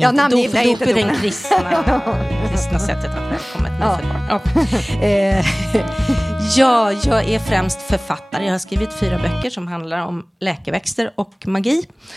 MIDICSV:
0, 0, Header, 1, 5, 480
1, 0, Start_track
1, 0, Tempo, 860832
1, 1043, Time_signature, 4, 2, 24, 8
1, 5260, End_track
2, 0, Start_track
2, 0, Title_t, "Clean electric guitar"
2, 0, Program_c, 0, 27
2, 1284, Note_on_c, 0, 63, 75
2, 1291, Note_on_c, 0, 66, 76
2, 1295, Note_on_c, 0, 71, 79
2, 1369, Note_off_c, 0, 63, 0
2, 1372, Note_off_c, 0, 66, 0
2, 1374, Note_off_c, 0, 71, 0
2, 1761, Note_on_c, 0, 63, 69
2, 1767, Note_on_c, 0, 66, 84
2, 1772, Note_on_c, 0, 71, 82
2, 1847, Note_off_c, 0, 63, 0
2, 1850, Note_off_c, 0, 66, 0
2, 1852, Note_off_c, 0, 71, 0
2, 2242, Note_on_c, 0, 63, 81
2, 2250, Note_on_c, 0, 66, 92
2, 2253, Note_on_c, 0, 71, 88
2, 2327, Note_off_c, 0, 63, 0
2, 2331, Note_off_c, 0, 66, 0
2, 2333, Note_off_c, 0, 71, 0
2, 2724, Note_on_c, 0, 63, 72
2, 2731, Note_on_c, 0, 66, 77
2, 2734, Note_on_c, 0, 71, 88
2, 2808, Note_off_c, 0, 63, 0
2, 2812, Note_off_c, 0, 66, 0
2, 2813, Note_off_c, 0, 71, 0
2, 2857, Note_on_c, 0, 71, 59
2, 2865, Note_on_c, 0, 66, 52
2, 2869, Note_on_c, 0, 63, 45
2, 2908, Note_off_c, 0, 71, 0
2, 2912, Note_off_c, 0, 66, 0
2, 2914, Note_off_c, 0, 63, 0
2, 3203, Note_on_c, 0, 61, 71
2, 3207, Note_on_c, 0, 64, 83
2, 3214, Note_on_c, 0, 69, 77
2, 3288, Note_off_c, 0, 61, 0
2, 3290, Note_off_c, 0, 64, 0
2, 3293, Note_off_c, 0, 69, 0
2, 3682, Note_on_c, 0, 61, 75
2, 3689, Note_on_c, 0, 64, 77
2, 3694, Note_on_c, 0, 69, 89
2, 3767, Note_off_c, 0, 61, 0
2, 3770, Note_off_c, 0, 64, 0
2, 3773, Note_off_c, 0, 69, 0
2, 4157, Note_on_c, 0, 61, 70
2, 4164, Note_on_c, 0, 64, 75
2, 4168, Note_on_c, 0, 69, 86
2, 4245, Note_off_c, 0, 61, 0
2, 4248, Note_off_c, 0, 64, 0
2, 4250, Note_off_c, 0, 69, 0
2, 4641, Note_on_c, 0, 61, 77
2, 4646, Note_on_c, 0, 64, 89
2, 4651, Note_on_c, 0, 69, 92
2, 4727, Note_off_c, 0, 61, 0
2, 4729, Note_off_c, 0, 64, 0
2, 4732, Note_off_c, 0, 69, 0
2, 5119, Note_on_c, 0, 63, 82
2, 5125, Note_on_c, 0, 66, 77
2, 5132, Note_on_c, 0, 71, 85
2, 5206, Note_off_c, 0, 63, 0
2, 5209, Note_off_c, 0, 66, 0
2, 5212, Note_off_c, 0, 71, 0
2, 5260, End_track
3, 0, Start_track
3, 0, Title_t, "Tenor saxophone"
3, 0, Program_c, 1, 66
3, 567, Note_on_c, 1, 59, 83
3, 656, Note_off_c, 1, 59, 0
3, 805, Note_on_c, 1, 61, 98
3, 1527, Note_on_c, 1, 63, 92
3, 1536, Note_off_c, 1, 61, 0
3, 1906, Note_on_c, 1, 59, 84
3, 1915, Note_off_c, 1, 63, 0
3, 2725, Note_off_c, 1, 59, 0
3, 2967, Note_on_c, 1, 63, 107
3, 3919, Note_on_c, 1, 61, 89
3, 3928, Note_off_c, 1, 63, 0
3, 4161, Note_off_c, 1, 61, 0
3, 4165, Note_on_c, 1, 61, 78
3, 4621, Note_off_c, 1, 61, 0
3, 4887, Note_on_c, 1, 63, 123
3, 5260, Note_off_c, 1, 63, 0
3, 5260, End_track
4, 0, Start_track
4, 0, Title_t, "Fingered electric bass"
4, 0, Program_c, 2, 33
4, 1185, Note_on_c, 2, 35, 87
4, 1275, Note_off_c, 2, 35, 0
4, 1286, Note_on_c, 2, 33, 90
4, 1500, Note_off_c, 2, 33, 0
4, 1526, Note_on_c, 2, 35, 87
4, 1863, Note_off_c, 2, 35, 0
4, 2007, Note_on_c, 2, 39, 84
4, 2220, Note_off_c, 2, 39, 0
4, 2249, Note_on_c, 2, 37, 77
4, 2370, Note_off_c, 2, 37, 0
4, 2488, Note_on_c, 2, 35, 75
4, 2701, Note_off_c, 2, 35, 0
4, 2730, Note_on_c, 2, 32, 85
4, 2850, Note_off_c, 2, 32, 0
4, 2966, Note_on_c, 2, 33, 96
4, 3303, Note_off_c, 2, 33, 0
4, 3341, Note_on_c, 2, 33, 81
4, 3445, Note_off_c, 2, 33, 0
4, 3445, Note_on_c, 2, 40, 84
4, 3659, Note_off_c, 2, 40, 0
4, 3925, Note_on_c, 2, 33, 90
4, 4139, Note_off_c, 2, 33, 0
4, 4166, Note_on_c, 2, 33, 76
4, 4288, Note_off_c, 2, 33, 0
4, 5025, Note_on_c, 2, 35, 80
4, 5114, Note_off_c, 2, 35, 0
4, 5128, Note_on_c, 2, 33, 92
4, 5260, Note_off_c, 2, 33, 0
4, 5260, End_track
5, 0, Start_track
5, 0, Title_t, "Drums"
5, 90, Note_on_c, 9, 38, 52
5, 146, Note_off_c, 9, 38, 0
5, 251, Note_on_c, 9, 38, 60
5, 307, Note_off_c, 9, 38, 0
5, 329, Note_on_c, 9, 38, 55
5, 385, Note_off_c, 9, 38, 0
5, 408, Note_on_c, 9, 38, 72
5, 464, Note_off_c, 9, 38, 0
5, 564, Note_on_c, 9, 45, 89
5, 620, Note_off_c, 9, 45, 0
5, 648, Note_on_c, 9, 38, 75
5, 704, Note_off_c, 9, 38, 0
5, 727, Note_on_c, 9, 38, 88
5, 783, Note_off_c, 9, 38, 0
5, 880, Note_on_c, 9, 43, 85
5, 936, Note_off_c, 9, 43, 0
5, 965, Note_on_c, 9, 38, 82
5, 1021, Note_off_c, 9, 38, 0
5, 1040, Note_on_c, 9, 42, 81
5, 1042, Note_on_c, 9, 36, 108
5, 1096, Note_off_c, 9, 42, 0
5, 1098, Note_off_c, 9, 36, 0
5, 1179, Note_on_c, 9, 42, 47
5, 1235, Note_off_c, 9, 42, 0
5, 1282, Note_on_c, 9, 42, 52
5, 1338, Note_off_c, 9, 42, 0
5, 1419, Note_on_c, 9, 36, 73
5, 1421, Note_on_c, 9, 42, 28
5, 1475, Note_off_c, 9, 36, 0
5, 1477, Note_off_c, 9, 42, 0
5, 1522, Note_on_c, 9, 42, 75
5, 1523, Note_on_c, 9, 36, 98
5, 1526, Note_on_c, 9, 37, 104
5, 1577, Note_off_c, 9, 42, 0
5, 1578, Note_off_c, 9, 36, 0
5, 1582, Note_off_c, 9, 37, 0
5, 1660, Note_on_c, 9, 42, 53
5, 1716, Note_off_c, 9, 42, 0
5, 1761, Note_on_c, 9, 42, 71
5, 1817, Note_off_c, 9, 42, 0
5, 2001, Note_on_c, 9, 42, 75
5, 2003, Note_on_c, 9, 36, 100
5, 2057, Note_off_c, 9, 42, 0
5, 2059, Note_off_c, 9, 36, 0
5, 2140, Note_on_c, 9, 42, 47
5, 2196, Note_off_c, 9, 42, 0
5, 2243, Note_on_c, 9, 42, 67
5, 2299, Note_off_c, 9, 42, 0
5, 2483, Note_on_c, 9, 42, 89
5, 2485, Note_on_c, 9, 36, 109
5, 2490, Note_on_c, 9, 37, 107
5, 2539, Note_off_c, 9, 42, 0
5, 2541, Note_off_c, 9, 36, 0
5, 2546, Note_off_c, 9, 37, 0
5, 2620, Note_on_c, 9, 42, 49
5, 2675, Note_off_c, 9, 42, 0
5, 2722, Note_on_c, 9, 42, 62
5, 2778, Note_off_c, 9, 42, 0
5, 2861, Note_on_c, 9, 42, 34
5, 2917, Note_off_c, 9, 42, 0
5, 2964, Note_on_c, 9, 36, 103
5, 2964, Note_on_c, 9, 42, 90
5, 3019, Note_off_c, 9, 36, 0
5, 3020, Note_off_c, 9, 42, 0
5, 3100, Note_on_c, 9, 42, 50
5, 3156, Note_off_c, 9, 42, 0
5, 3202, Note_on_c, 9, 42, 64
5, 3258, Note_off_c, 9, 42, 0
5, 3338, Note_on_c, 9, 36, 81
5, 3394, Note_off_c, 9, 36, 0
5, 3441, Note_on_c, 9, 42, 81
5, 3442, Note_on_c, 9, 36, 92
5, 3445, Note_on_c, 9, 37, 106
5, 3496, Note_off_c, 9, 42, 0
5, 3497, Note_off_c, 9, 36, 0
5, 3501, Note_off_c, 9, 37, 0
5, 3579, Note_on_c, 9, 42, 50
5, 3634, Note_off_c, 9, 42, 0
5, 3683, Note_on_c, 9, 42, 68
5, 3738, Note_off_c, 9, 42, 0
5, 3920, Note_on_c, 9, 42, 81
5, 3923, Note_on_c, 9, 36, 97
5, 3976, Note_off_c, 9, 42, 0
5, 3979, Note_off_c, 9, 36, 0
5, 4064, Note_on_c, 9, 42, 47
5, 4119, Note_off_c, 9, 42, 0
5, 4164, Note_on_c, 9, 42, 69
5, 4220, Note_off_c, 9, 42, 0
5, 4402, Note_on_c, 9, 42, 88
5, 4405, Note_on_c, 9, 36, 104
5, 4409, Note_on_c, 9, 37, 111
5, 4458, Note_off_c, 9, 42, 0
5, 4461, Note_off_c, 9, 36, 0
5, 4465, Note_off_c, 9, 37, 0
5, 4539, Note_on_c, 9, 42, 53
5, 4595, Note_off_c, 9, 42, 0
5, 4642, Note_on_c, 9, 42, 56
5, 4698, Note_off_c, 9, 42, 0
5, 4883, Note_on_c, 9, 36, 107
5, 4883, Note_on_c, 9, 42, 91
5, 4939, Note_off_c, 9, 36, 0
5, 4939, Note_off_c, 9, 42, 0
5, 5022, Note_on_c, 9, 42, 46
5, 5078, Note_off_c, 9, 42, 0
5, 5124, Note_on_c, 9, 42, 53
5, 5179, Note_off_c, 9, 42, 0
5, 5260, End_track
0, 0, End_of_file